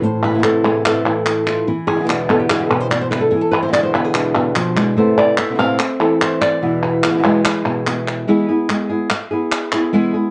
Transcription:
Already playing: nylon-string guitar E3 E4
0.02 nylon-string guitar A2 C5, muted nylon-string guitar stroke
0.25 nylon-string guitar B4
0.29 nylon-string guitar C3 E3 A3 B3 E4
0.34 nylon-string guitar C3 E3 A3 B3 E4
0.38 nylon-string guitar C3 E3 A3 B3 E4
0.43 nylon-string guitar A2 C3 E3 A3 B3 E4 A4, clap
0.64 nylon-string guitar A3 G#4
0.84 nylon-string guitar A2 C3 E3 A3 B3 E4 A4, clap
1.05 nylon-string guitar E3 A3 B3 E4
1.26 muted nylon-string guitar stroke, clap
1.46 nylon-string guitar E3 A3 B3 E4 F4, clap
1.67 nylon-string guitar E3 E4, muted nylon-string guitar stroke
1.87 nylon-string guitar G#4
1.95 nylon-string guitar B2 D3 G#3 B3 E4
2.00 nylon-string guitar B2 D3 G#3 B3 E4
2.04 nylon-string guitar D3 G#3 B3 E4
2.08 nylon-string guitar E2 B2 D3 G#3 B3 E4 D5, clap
2.29 nylon-string guitar B3 A4
2.39 nylon-string guitar G4
2.50 nylon-string guitar E2 B2 D3 G#3 B3 E4 G#4, clap
2.60 nylon-string guitar A4
2.70 nylon-string guitar B2 B4
2.80 nylon-string guitar C5
2.90 nylon-string guitar D5, muted nylon-string guitar stroke, clap
3.01 nylon-string guitar C5
3.11 nylon-string guitar D3 G#3 B3 E4 B4, clap
3.21 nylon-string guitar A4
3.31 nylon-string guitar E3 G#4, muted nylon-string guitar stroke
3.41 nylon-string guitar A4
3.51 nylon-string guitar B4
3.62 nylon-string guitar B2 D3 G#3 B3 E4 C5
3.68 nylon-string guitar B2 D3 G#3 B3 E4
3.72 nylon-string guitar E2 B2 D3 G#3 B3 E4 D5, clap
3.83 nylon-string guitar C5
3.94 nylon-string guitar B3 B4
4.05 nylon-string guitar G#4
4.14 nylon-string guitar E2 B2 D3 G#3 B3 D4 E4, clap
4.36 nylon-string guitar B2
4.56 nylon-string guitar F3, muted nylon-string guitar stroke, clap
4.76 nylon-string guitar D3 G#3 B3 E4, clap
4.97 nylon-string guitar A2 C3 E3 A3 B3 E4 C5
5.18 nylon-string guitar D5
5.37 nylon-string guitar E3 A3 B3 E4 E5, clap
5.49 nylon-string guitar C3 E3 A3 B3 E4
5.54 nylon-string guitar C3 E3 A3 B3 E4
5.58 nylon-string guitar A2 C3 E3 A3 B3 C4 E4 F5
5.79 nylon-string guitar E5, muted nylon-string guitar stroke, clap
6.00 nylon-string guitar E3 A3 B3 E4 A4
6.20 nylon-string guitar E3 A3 E4 C5, clap
6.41 nylon-string guitar D5, clap
6.61 nylon-string guitar E2 B2 E3 G#3 B3 E4
6.84 nylon-string guitar B4
7.03 nylon-string guitar E3 G#3 B3 E4 G#4, clap
7.10 nylon-string guitar B2 E3 G#3 B3 E4
7.14 nylon-string guitar B2 E3 G#3 B3 E4
7.18 nylon-string guitar B2 E3 G#3 B3 E4
7.23 nylon-string guitar E2 B2 E3 G#3 B3 E4
7.44 nylon-string guitar B4, muted nylon-string guitar stroke, clap
7.65 nylon-string guitar B2 E3 G#3 B3 E4, clap
7.86 nylon-string guitar E3 G#3 B3 E4, clap
8.08 clap
8.28 nylon-string guitar E3 G#3 B3 E4 G#4
8.49 nylon-string guitar B3 E4 G#4
8.69 nylon-string guitar G#3 B3 E4 G#4, clap
8.89 nylon-string guitar B3 E4 G#4
9.10 muted nylon-string guitar stroke, clap
9.31 nylon-string guitar B3 E4 G#4
9.52 clap
9.72 nylon-string guitar B3 E4 G#4, clap
9.93 nylon-string guitar E3 G#3 B3 E4 G#4
10.14 nylon-string guitar B3 E4 G#4

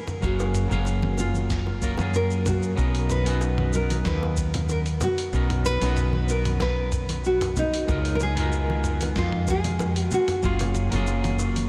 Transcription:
Already playing: clean electric guitar G#3 B3 D#4 F4 G#4, nylon-string guitar A#4
0.07 mid tom, high bongo, cabasa
0.21 fretless electric bass F#1, clean electric guitar F#3 A#3 C#4 G#4 F5, nylon-string guitar F#4, kick, cabasa
0.39 high bongo, cabasa
0.55 mid tom, cabasa
0.68 fretless electric bass F#1, clean electric guitar F#3 A#3 C#4, low conga, cabasa
0.72 clean electric guitar G#4 F5
0.85 high bongo, cabasa
1.03 mid tom, high conga
1.17 nylon-string guitar F4, high bongo, cabasa
1.35 high conga, cabasa
1.50 kick, snare, mid tom, cabasa
1.67 high bongo
1.81 clean electric guitar F#3 A#3 C#4 F4 A#4, kick, cabasa
1.96 fretless electric bass F#2, clean electric guitar F#3 A#3 C#4, mid tom, high bongo, high conga, cabasa
2.00 clean electric guitar F4 G#4
2.14 nylon-string guitar A#4, cabasa
2.31 cabasa
2.46 nylon-string guitar F#4, kick, mid tom, high bongo, low conga, cabasa
2.63 cabasa
2.76 fretless electric bass B1, clean electric guitar F#3 B3 C#4 D#4 A#4, kick, cabasa
2.95 closed hi-hat
3.10 nylon-string guitar B4, mid tom, high bongo, cabasa
3.24 clean electric guitar F#3 B3 C#4, closed hi-hat, cabasa
3.28 clean electric guitar D#4 F#4
3.41 high bongo, cabasa
3.58 mid tom, high conga
3.73 nylon-string guitar A#4, cabasa
3.90 closed hi-hat, high bongo, high conga, cabasa
4.05 fretless electric bass D#2, nylon-string guitar B4, kick, snare, mid tom, cabasa
4.23 high bongo
4.37 kick, cabasa
4.54 closed hi-hat, mid tom, high conga, low conga, cabasa
4.69 nylon-string guitar A#4, high bongo, cabasa
4.86 closed hi-hat, cabasa
5.00 nylon-string guitar F#4, mid tom, high bongo, low conga, cabasa
5.18 closed hi-hat, cabasa
5.33 fretless electric bass B1, clean electric guitar F#3 B3 C#4 D#4 A#4, kick, cabasa
5.50 closed hi-hat, mid tom, high bongo
5.65 nylon-string guitar B4, cabasa
5.80 fretless electric bass B1, clean electric guitar F#3 B3 C#4 D#4, closed hi-hat, high bongo, low conga, cabasa
5.85 clean electric guitar F#4
5.97 mid tom, cabasa
6.13 high conga
6.29 nylon-string guitar A#4, high bongo, cabasa
6.45 closed hi-hat, mid tom, high conga, cabasa
6.60 nylon-string guitar B4, kick, snare, high bongo, cabasa
6.92 kick, mid tom, cabasa
7.09 closed hi-hat, high bongo, high conga, cabasa
7.24 nylon-string guitar F#4, cabasa
7.41 closed hi-hat, mid tom, high bongo, cabasa
7.57 nylon-string guitar D#4, kick, low conga, cabasa
7.74 closed hi-hat, cabasa
7.87 fretless electric bass C#2, clean electric guitar G#3 B3 D#4 F4 A#4, kick, mid tom, high bongo, cabasa
8.05 closed hi-hat
8.15 nylon-string guitar A#4
8.20 nylon-string guitar G#4, high bongo, cabasa
8.35 clean electric guitar G#3 B3 D#4 F4, closed hi-hat, mid tom, cabasa
8.40 clean electric guitar A#4
8.52 cabasa
8.70 high bongo, high conga
8.84 mid tom, cabasa
9.01 closed hi-hat, high bongo, high conga, cabasa
9.16 fretless electric bass F2, nylon-string guitar F4, kick, snare, cabasa
9.32 mid tom
9.47 nylon-string guitar G#4, kick, high bongo, cabasa
9.64 closed hi-hat, high conga, low conga, cabasa
9.79 mid tom, high bongo, cabasa
9.96 nylon-string guitar F#4, closed hi-hat, cabasa
10.11 nylon-string guitar F#4, low conga, cabasa
10.28 closed hi-hat, mid tom, high bongo, cabasa
10.43 fretless electric bass F#1, clean electric guitar F#3 A#3 C#4 F4 G#4, nylon-string guitar F4, kick, cabasa
10.59 closed hi-hat, high bongo, low conga, cabasa
10.75 mid tom, cabasa
10.90 fretless electric bass F#1, clean electric guitar F#3 A#3 C#4, closed hi-hat, low conga, cabasa
10.94 clean electric guitar F4 G#4
11.07 high bongo, cabasa
11.24 closed hi-hat, mid tom, high conga, cabasa
11.39 high bongo, cabasa
11.56 closed hi-hat, high conga, cabasa

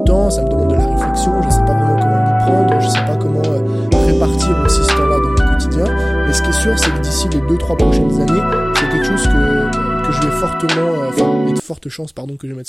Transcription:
Already playing: fm electric piano G3 B3 C#4 E4 G4, analog synth pad G3 A3 B4 C#5 E5
0.05 808-style bass A1, soft synth lead E5, kick, closed hi-hat
0.53 808-style bass E2, closed hi-hat
0.78 808-style bass A1, soft synth lead G5, kick
1.02 clap, closed hi-hat
1.50 808-style bass A2, soft synth lead G5, kick, closed hi-hat
1.98 soft synth lead F#5, closed hi-hat
2.47 fm electric piano B3 C#4 E4 F#4 G4, closed hi-hat
2.72 cross-stick
2.95 clap, closed hi-hat
3.44 closed hi-hat
3.91 808-style bass C2, fm electric piano E3 B3 C4 D4 G4, analog synth pad E4 B4 D5 B5, kick, closed hi-hat, crash
4.41 soft synth lead E6, closed hi-hat
4.65 808-style bass C2, kick, cross-stick
4.90 soft synth lead D6, clap, closed hi-hat
5.14 808-style bass B1
5.37 808-style bass C2, soft synth lead F#6, kick, closed hi-hat
5.86 soft synth lead G6, closed hi-hat
6.35 closed hi-hat
6.83 clap, closed hi-hat
7.32 closed hi-hat
7.79 808-style bass D1, fm electric piano E3 A3 B3 C#4 F#4, analog synth pad F#4 B4 E5, kick, closed hi-hat
8.28 soft synth lead E6, closed hi-hat
8.52 cross-stick
8.77 soft synth lead A6, clap, closed hi-hat
9.01 soft synth lead G6
9.24 808-style bass D1, soft synth lead F#6, kick, closed hi-hat
9.73 soft synth lead E6, closed hi-hat
10.22 closed hi-hat
10.70 clap, closed hi-hat
11.17 fm electric piano D3 A3 B3 C#4 F#4, analog synth pad A4 F#5, closed hi-hat

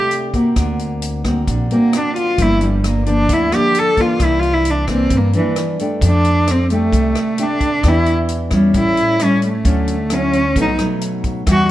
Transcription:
Already playing: nylon-string guitar C3 A3 D4 G4
0.11 closed hi-hat
0.34 nylon-string guitar A#3 C4 F#4, kick, closed hi-hat
0.56 upright bass D2, nylon-string guitar D3, kick, cross-stick, closed hi-hat
0.79 closed hi-hat
1.02 closed hi-hat
1.24 nylon-string guitar A#3 C4 F#4, kick, cross-stick, closed hi-hat
1.47 upright bass A#1, nylon-string guitar D3, kick, closed hi-hat
1.71 nylon-string guitar A#3 C4 F#4, cello A#3, closed hi-hat
1.93 cross-stick, closed hi-hat
1.97 cello D4
2.16 cello F4, closed hi-hat
2.38 upright bass G1, nylon-string guitar G2 F3 A#3 D4, cello E4, kick, closed hi-hat
2.61 cello G3, closed hi-hat
2.84 cello A#3, cross-stick, closed hi-hat
3.06 nylon-string guitar F3 A#3 D4, cello D4, closed hi-hat
3.29 upright bass D2, nylon-string guitar D3, kick, closed hi-hat
3.33 cello E4
3.52 nylon-string guitar F3 A#3 D4, cello G4, cross-stick, closed hi-hat
3.75 closed hi-hat
3.79 cello A4
3.97 nylon-string guitar E3 A#3 D4, kick, closed hi-hat
4.01 cello F4
4.19 upright bass C2, nylon-string guitar C3, kick, cross-stick, closed hi-hat
4.24 cello E4
4.40 cello F4, closed hi-hat
4.54 cello E4
4.65 closed hi-hat
4.70 cello D4
4.87 nylon-string guitar E3 A#3 D4, kick, cross-stick, closed hi-hat
4.92 cello C4
5.10 upright bass G2, nylon-string guitar G2, kick, closed hi-hat
5.17 cello A#3
5.33 nylon-string guitar E3 A#3 D4, cello E3, closed hi-hat
5.56 cross-stick, closed hi-hat
5.79 nylon-string guitar A3 D4 G4, closed hi-hat
6.01 upright bass F2, nylon-string guitar F3, kick, closed hi-hat
6.07 cello D4
6.24 closed hi-hat
6.47 cello C4, cross-stick, closed hi-hat
6.70 nylon-string guitar A3 D4 G4, cello A3, closed hi-hat
6.92 upright bass C2, nylon-string guitar C3, kick, closed hi-hat
7.15 cross-stick, closed hi-hat
7.38 nylon-string guitar A3 D4 G4, closed hi-hat
7.43 cello D4
7.61 kick, closed hi-hat
7.83 upright bass E2, nylon-string guitar E3 B3 D4 G4, kick, cross-stick, closed hi-hat
7.88 cello E4
8.06 closed hi-hat
8.29 closed hi-hat
8.51 nylon-string guitar G3 C#4 E4, kick, cross-stick, closed hi-hat
8.74 upright bass A1, nylon-string guitar A2, kick, closed hi-hat
8.79 cello E4
8.97 closed hi-hat
9.19 nylon-string guitar G3 C#4 E4, cross-stick, closed hi-hat
9.24 cello C#4
9.42 closed hi-hat
9.47 cello A3
9.65 upright bass D2, nylon-string guitar D3 F#3 C#4 E4, kick, closed hi-hat
9.88 closed hi-hat
10.10 nylon-string guitar F#3 C#4 E4, cross-stick, closed hi-hat
10.14 cello C#4
10.33 closed hi-hat
10.56 upright bass B1, nylon-string guitar B2 F#3 A3 D#4, kick, closed hi-hat
10.61 cello D#4
10.79 nylon-string guitar F#3 A3 D#4, cross-stick, closed hi-hat
11.01 closed hi-hat
11.24 kick, closed hi-hat
11.47 upright bass E2, nylon-string guitar E3 G3 D4 F#4, kick, cross-stick, closed hi-hat
11.52 cello F#4

